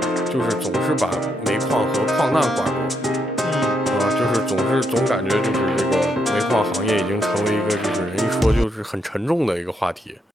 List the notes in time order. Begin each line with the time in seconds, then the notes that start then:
Already playing: D#4 A4 F5
0.02 F3 D#4 F4 A4 C5, snare, ride, cabasa
0.16 snare, ride, cabasa
0.26 ride, cabasa
0.40 F3 D#4 F4 A4 C5, ride
0.50 snare, ride, cabasa
0.64 cabasa
0.74 C3 C4 D#4 G4 A#4 C5, ride, cabasa
0.87 A#4
0.98 ride, cabasa
1.12 C3 D#4 G4 A#4 D5, ride, cabasa
1.22 ride, cabasa
1.43 C3 D#4 G4 A#4 C5 D#5, ride, cabasa
1.60 cabasa
1.70 C3 D#4 G4 A#4 C5, ride, cabasa
1.94 C3 D#4 G4 A#4 C5, ride, cabasa
2.08 D#4, snare, cabasa
2.18 ride, cabasa
2.32 C3 D#4 G4 A#4 C5
2.42 A#3, ride, cabasa
2.56 cabasa
2.66 C3 D#4 G4 G#4 C5, ride, cabasa
2.85 G#4
2.90 ride, cabasa
3.04 C3 D#4 G4 G#4 D#5, cabasa
3.14 ride, cabasa
3.28 ride
3.34 C3 D#4 G4 G#4 C5 G5, ride
3.38 cabasa
3.52 D#4, snare, cabasa
3.62 C3 D#4 G4 G#4 C5, ride, cabasa
3.76 ride
3.86 C3 C4 D#4 G4 G#4 C5, ride, cabasa
4.00 D#4, snare, cabasa
4.10 ride, cabasa
4.24 C3 D#4 G4 G#4 C5, ride
4.34 snare, ride, cabasa
4.48 cabasa
4.58 C3 E4 G4 A#4 C5, ride, cabasa
4.68 A#4
4.82 ride, cabasa
4.96 C3 E4 G4 A#4 D5, ride, cabasa
5.06 ride, cabasa
5.30 C3 E4 G4 A#4 C5, snare, ride, cabasa
5.44 snare, ride, cabasa
5.54 C3 E4 G4 A#4 C5, snare, ride, cabasa
5.68 snare, ride
5.78 C3 E4 G4 A#4 C5, ride, cabasa
5.92 D4, snare, cabasa
6.02 ride, cabasa
6.16 C3 E4 G4 A#4 C5
6.26 A#3, ride, cabasa
6.40 cabasa
6.50 F3 D#4 F4 A4 C5, ride, cabasa
6.66 A4
6.74 ride, cabasa
6.88 F3 D#4 F4 A4 D5, cabasa
6.98 ride, cabasa
7.12 ride
7.22 F3 D#4 F4 A4 C5, ride, cabasa
7.36 snare, cabasa
7.46 F3 D#4 F4 A4 C5, ride, cabasa
7.60 ride
7.70 snare, ride, cabasa
7.77 snare, ride
7.84 F3 D#4 F4 A4 D5, snare, ride, cabasa
7.89 snare, ride
7.94 ride, cabasa
8.08 ride
8.18 C3 D#4 F4 A4 D#5, snare, ride, cabasa
8.32 cabasa
8.42 C2 C3 D#4 G4 A#4 C5, kick, closed hi-hat, crash, ride, cabasa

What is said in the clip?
就是总是把煤矿和矿难挂钩。嗯嗯，就是总是总感觉就是这个煤矿行业已经成为一个就是人一说就是很沉重的一个话题。